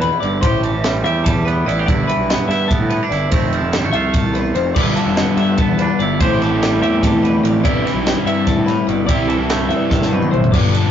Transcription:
Already playing: clean electric guitar D3 B3 E4
0.01 clean electric guitar F2 B4, ride
0.20 picked electric bass G1, clean electric guitar G2 D5, ride
0.41 picked electric bass A1, clean electric guitar A2 G4 C5, kick, ride
0.62 clean electric guitar E3 A4, ride
0.74 picked electric bass A1
0.84 clean electric guitar G3, snare, ride
1.04 picked electric bass E2, clean electric guitar G4 E5, ride
1.24 clean electric guitar G3 A4, kick, ride
1.35 picked electric bass E2
1.45 clean electric guitar B3 B4, ride
1.66 picked electric bass A1, clean electric guitar E4 D5, ride
1.79 clean electric guitar G4
1.86 picked electric bass G1, clean electric guitar G2 E4 D5, kick, ride
2.08 clean electric guitar E3 B4, ride
2.17 picked electric bass B1
2.30 clean electric guitar B3, snare, ride
2.48 picked electric bass G2, clean electric guitar E4 E5, snare, ride
2.68 clean electric guitar B3 A4, kick, ride
2.80 picked electric bass A2
2.90 clean electric guitar B3 B4, ride
3.03 clean electric guitar D4
3.10 picked electric bass G1, clean electric guitar E4 D5, snare, ride
3.30 picked electric bass F1, clean electric guitar F2 F3 A3 C4 C5, kick, ride
3.34 clean electric guitar E4
3.53 clean electric guitar F3 A4, ride
3.61 picked electric bass F1
3.73 clean electric guitar G3, snare, ride
3.84 clean electric guitar A3
3.93 picked electric bass C2, clean electric guitar F4 E5, ride
4.13 clean electric guitar A4, kick, ride
4.23 picked electric bass C2
4.34 clean electric guitar E2 B4, ride
4.55 picked electric bass F1, clean electric guitar F2 C5, ride
4.75 picked electric bass G1, clean electric guitar G2 E4 D5, overdriven electric guitar G3 D4 F4, kick, crash
4.79 overdriven electric guitar B4
4.96 clean electric guitar D3 A4, ride
5.06 picked electric bass F1
5.17 clean electric guitar B3, snare, ride
5.37 picked electric bass G2, clean electric guitar E5, ride
5.58 clean electric guitar A4, kick, ride
5.62 clean electric guitar B3
5.69 picked electric bass E2
5.78 clean electric guitar D4 B4, ride
5.99 picked electric bass G1, clean electric guitar E4 D5, ride
6.20 picked electric bass A1, clean electric guitar A2 G4 C5, overdriven electric guitar A3 C4 E4 A4, kick, ride
6.41 clean electric guitar E3 A4, snare, ride
6.51 picked electric bass A1
6.62 clean electric guitar G3, snare, ride
6.81 picked electric bass E2, clean electric guitar G4 E5, ride
7.03 clean electric guitar C3 A4, kick, snare, ride
7.12 picked electric bass E2
7.23 clean electric guitar B2 B4, ride
7.43 picked electric bass A1, clean electric guitar A2 D5, ride
7.64 picked electric bass G1, clean electric guitar G2 E4 D5, overdriven electric guitar G3 C4 E4 G4, kick, ride
7.85 clean electric guitar E3 B4, snare, ride
7.94 picked electric bass B1
8.06 snare, ride
8.25 picked electric bass G2, clean electric guitar E4 E5, ride
8.47 clean electric guitar G2 A4, kick, snare, ride
8.57 picked electric bass A2
8.66 clean electric guitar A2 B4, snare, ride
8.87 picked electric bass G1, clean electric guitar B2 D5, ride
9.07 picked electric bass C2, overdriven electric guitar C3 G3 C4, clean electric guitar C3 E4 D5, kick, ride
9.11 overdriven electric guitar E4 G4
9.27 clean electric guitar E3 A4, ride
9.39 picked electric bass C2
9.50 clean electric guitar A3, snare, ride
9.69 picked electric bass G2, clean electric guitar E5, ride
9.90 clean electric guitar C3 A4, kick, snare
10.00 picked electric bass G2, snare
10.11 clean electric guitar B2 B4, high tom
10.22 mid tom
10.31 picked electric bass A1, clean electric guitar A2 C5, mid tom
10.44 floor tom
10.52 picked electric bass G1, overdriven electric guitar G3 D4, clean electric guitar D5, kick, crash
10.56 overdriven electric guitar F4 B4
10.73 clean electric guitar A4, ride
10.84 picked electric bass F1

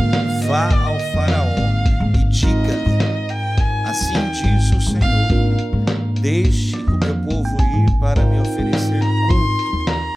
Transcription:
Already playing: tine electric piano D3 A#3 F4 A#4, violin F5
0.00 upright bass G#2
0.13 snare, closed hi-hat
0.42 violin D#5, snare, closed hi-hat
0.71 violin D5, kick, closed hi-hat
0.87 violin D#5
0.99 closed hi-hat
1.14 upright bass F2
1.28 violin F5, snare, closed hi-hat
1.57 upright bass G#1, closed hi-hat
1.86 kick, closed hi-hat
2.00 upright bass G#2
2.14 upright bass G#1, kick, closed hi-hat
2.43 upright bass G#1, tine electric piano C4 D#4 F4 A#4, violin D#5, kick, closed hi-hat
2.72 snare, closed hi-hat
2.86 upright bass G#2
3.00 snare, closed hi-hat
3.29 violin G5, closed hi-hat
3.58 violin G#5, kick, snare, closed hi-hat
3.87 closed hi-hat
4.01 upright bass D#2
4.15 violin G5, snare, closed hi-hat
4.44 upright bass G#1, closed hi-hat
4.72 kick, closed hi-hat
4.86 upright bass G#2
5.01 upright bass G#1, violin F5, kick, closed hi-hat
5.30 upright bass G#1, tine electric piano A#3 D4 F4 A#4, kick, closed hi-hat
5.59 closed hi-hat
5.73 upright bass G#2
5.87 snare, closed hi-hat
6.16 closed hi-hat
6.45 kick, closed hi-hat
6.73 tine electric piano D5, snare, closed hi-hat
6.87 upright bass F2, tine electric piano D#5
7.02 tine electric piano F5, snare, closed hi-hat
7.30 upright bass G#1, closed hi-hat
7.45 tine electric piano G5
7.59 tine electric piano G#5, kick, closed hi-hat
7.74 upright bass G#2
7.88 upright bass G#1, kick, closed hi-hat
8.15 upright bass G#1, tine electric piano C4 D#4 F4 A#4, violin G5, kick, closed hi-hat
8.45 closed hi-hat
8.59 upright bass G#2
8.73 snare, closed hi-hat
9.01 violin A#5, snare, closed hi-hat
9.29 violin C6, kick, closed hi-hat
9.59 closed hi-hat
9.73 upright bass D#2
9.80 violin C6
9.87 violin A#5, snare, closed hi-hat

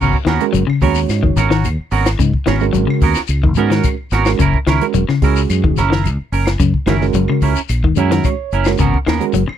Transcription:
0.00 fingered electric bass G#1, clean electric guitar C#3 B3 C#4 F#4 A#4
0.13 kick
0.25 fingered electric bass D#2, clean electric guitar D#3 B3 C#4 F#4 A#4, snare, closed hi-hat, claves
0.40 reed electric piano G#3 C#4 F#4 A#4, closed hi-hat, shekere
0.53 fingered electric bass F#1, clean electric guitar F#3, closed hi-hat, shekere
0.67 clean electric guitar C#3, claves
0.81 fingered electric bass D#2, reed electric piano G#3 C#4 F#4 C#5, clean electric guitar B3 C#4 F#4 A#4, kick, open hi-hat, shekere
0.95 shekere
1.09 fingered electric bass G#2, snare, closed hi-hat, claves, shekere
1.23 fingered electric bass F#1, clean electric guitar D#3, kick
1.36 fingered electric bass G#1, clean electric guitar B3 C#4 F#4 A#4, snare, closed hi-hat, shekere
1.50 clean electric guitar D#3 C#4 F#4 A#4, snare, shekere
1.64 fingered electric bass D#2, closed hi-hat, claves, shekere
1.79 muted fingered electric bass stroke
1.91 fingered electric bass G#1, clean electric guitar B3 C#4 F#4 A#4, open hi-hat, shekere
2.06 snare, closed hi-hat, claves, shekere
2.19 fingered electric bass G#2, clean electric guitar C#3, kick, closed hi-hat, shekere
2.33 kick
2.46 fingered electric bass G#1, clean electric guitar D#3 B3 C#4 F#4 A#4, reed electric piano G#3 C#4 F#4 C#5, snare, closed hi-hat, claves
2.60 reed electric piano G#3 C#4 F#4 A#4, shekere
2.73 fingered electric bass G#1, clean electric guitar F#3, closed hi-hat, shekere
2.87 clean electric guitar C#3, claves
3.01 fingered electric bass D#2, clean electric guitar B3 C#4 F#4 A#4, kick, open hi-hat, shekere
3.15 muted fingered electric bass stroke, snare, closed hi-hat, shekere
3.27 fingered electric bass C#2, closed hi-hat, claves, shekere
3.43 fingered electric bass F#1, clean electric guitar D#3, kick
3.55 fingered electric bass G#2, reed electric piano G#3 C#4 F#4 A#4, clean electric guitar B3 C#4 F#4 A#4, closed hi-hat, shekere
3.70 clean electric guitar D#3 C#4 F#4 A#4, snare, closed hi-hat, shekere
3.84 kick, closed hi-hat, claves, shekere
4.11 fingered electric bass G#1, clean electric guitar B3 C#4 F#4 A#4, snare, closed hi-hat, shekere
4.25 reed electric piano G#3 C#4 F#4 A#4, snare, claves, shekere
4.39 fingered electric bass F#1, clean electric guitar C#3 C#4 E4 A#4, kick, closed hi-hat, shekere
4.54 kick
4.67 fingered electric bass C#2, clean electric guitar D#3 C#4 E4 A#4, snare, closed hi-hat, claves
4.81 reed electric piano G#3 C#4 F#4 A#4, closed hi-hat, shekere
4.94 fingered electric bass E1, clean electric guitar F#3, closed hi-hat, shekere
5.09 clean electric guitar C#3, muted fingered electric bass stroke, snare, claves
5.22 fingered electric bass C#2, reed electric piano G#3 C#4 F#4 G#4, clean electric guitar C#4 E4 A#4, kick, open hi-hat, shekere
5.36 shekere
5.50 fingered electric bass F#2, closed hi-hat, claves, shekere
5.64 fingered electric bass E1, clean electric guitar D#3, kick
5.77 fingered electric bass F#1, clean electric guitar C#4 E4 A#4, snare, closed hi-hat, shekere
5.90 clean electric guitar D#3 E4 A#4, snare, shekere
6.04 fingered electric bass C#2, closed hi-hat, claves, shekere
6.19 muted fingered electric bass stroke
6.32 fingered electric bass F#1, clean electric guitar C#4 A#4, open hi-hat, shekere
6.46 snare, closed hi-hat, claves, shekere
6.60 fingered electric bass F#2, clean electric guitar C#3, kick, closed hi-hat, shekere
6.74 kick
6.86 fingered electric bass F#1, clean electric guitar D#3 C#4 E4 A#4, reed electric piano G#3 C#4 F#4 A#4, snare, closed hi-hat, claves
7.01 reed electric piano G#3 C#4 F#4 A#4, snare, shekere
7.14 fingered electric bass F#1, clean electric guitar F#3, closed hi-hat, shekere
7.28 clean electric guitar C#3, claves
7.41 fingered electric bass C#2, clean electric guitar C#4 E4 A#4, kick, open hi-hat, shekere
7.56 muted fingered electric bass stroke, closed hi-hat, shekere
7.69 fingered electric bass A#1, closed hi-hat, claves, shekere
7.84 fingered electric bass E1, clean electric guitar D#3, kick
7.96 fingered electric bass F#2, reed electric piano G#3 C#4 F#4 C#5 F#5, clean electric guitar C#4 E4 A#4, closed hi-hat, shekere
8.11 clean electric guitar D#3 E4 A#4, snare, closed hi-hat, shekere
8.24 reed electric piano C#5, kick, closed hi-hat, claves, shekere
8.52 fingered electric bass F#1, clean electric guitar C#4 E4 A#4, closed hi-hat, shekere
8.65 reed electric piano G#3 C#4 F#4 A#4, snare, claves, shekere
8.78 fingered electric bass G#1, clean electric guitar C#3 B3 C#4 F#4 A#4, kick, closed hi-hat, shekere
8.94 kick
9.07 fingered electric bass D#2, clean electric guitar D#3 B3 C#4 A#4, muted clean electric guitar stroke, snare, closed hi-hat, claves
9.20 reed electric piano G#3 C#4 F#4 A#4, closed hi-hat, shekere
9.33 fingered electric bass F#1, clean electric guitar F#3, closed hi-hat, shekere
9.48 muted clean electric guitar stroke, claves

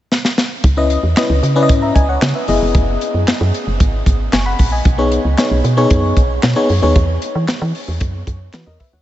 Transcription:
0.12 snare
0.25 snare
0.38 snare
0.64 fm bass C#2, kick, closed hi-hat
0.77 fm electric piano C#4 E4 B4 D#5
0.90 closed hi-hat
1.03 fm bass E2
1.16 fm electric piano C#4 E4 B4 D#5, snare, clap, closed hi-hat
1.30 fm bass C#2
1.43 fm bass C#3, closed hi-hat
1.56 fm electric piano C#4 E4 B4 D5
1.63 fm electric piano D#5
1.69 fm bass G#2, kick, closed hi-hat
1.82 fm electric piano E5 A#5
1.95 fm bass C#2, fm electric piano D#5 G#5, kick, closed hi-hat
2.09 fm electric piano C#5 F#5
2.22 fm bass C#3, snare, clap, closed hi-hat
2.35 fm electric piano B4 E5
2.48 fm bass F#1, fm electric piano B3 E4 G#4 D#5, open hi-hat
2.62 fm bass F1
2.75 fm bass F#1, kick, closed hi-hat
3.01 closed hi-hat
3.14 fm bass F#2
3.27 fm bass F#2, snare, clap, closed hi-hat
3.41 fm bass F#2
3.54 closed hi-hat
3.67 fm bass F#1
3.80 fm bass G#1, kick, closed hi-hat
4.06 fm bass G#1, kick, closed hi-hat
4.33 fm bass F#1, fm electric piano G#5 C#6, snare, clap, closed hi-hat
4.46 fm electric piano F#5 B5
4.59 fm bass A#1, kick, open hi-hat
4.72 fm electric piano D#5 G#5
4.85 fm bass B1, kick, closed hi-hat
4.98 fm electric piano B3 D#4 G#4 C#5
5.12 closed hi-hat
5.25 fm bass C#2
5.38 fm electric piano B3 D#4 G#4 C#5, snare, clap, closed hi-hat
5.51 fm bass B1
5.64 fm bass B2, closed hi-hat
5.77 fm electric piano B3 D#4 G#4 C#5
5.90 fm bass F#2, kick, closed hi-hat
6.17 fm bass B1, kick, closed hi-hat
6.43 fm bass B2, snare, clap, closed hi-hat
6.56 fm electric piano B3 D#4 G#4 C#5
6.69 fm bass F#2, open hi-hat
6.82 fm bass D#2, fm electric piano B3 D#4 G#4 C#5
6.96 fm bass E2, kick, closed hi-hat
7.22 closed hi-hat
7.35 fm bass E3
7.48 fm bass E3, snare, clap, closed hi-hat
7.62 fm bass E3
7.75 open hi-hat
7.88 fm bass E2
8.00 fm bass F#2, kick, closed hi-hat
8.27 fm bass F#2, kick, closed hi-hat
8.53 fm bass E3, fm electric piano F#4 B4, snare, clap, closed hi-hat
8.66 fm bass E2, fm electric piano A#4 D#5
8.80 fm electric piano B4 E5, kick, open hi-hat
8.93 fm bass D#2, fm electric piano C#5 F#5

